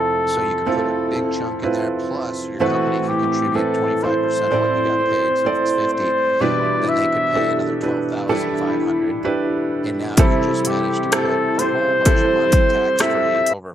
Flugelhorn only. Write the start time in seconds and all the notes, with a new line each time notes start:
Already playing: A4
2.60 F#4
3.08 G4
3.56 A4
4.03 C5
5.93 C5
6.41 D5
6.89 E5
10.21 E4
10.67 G4
11.14 A4
11.59 C5
13.00 E5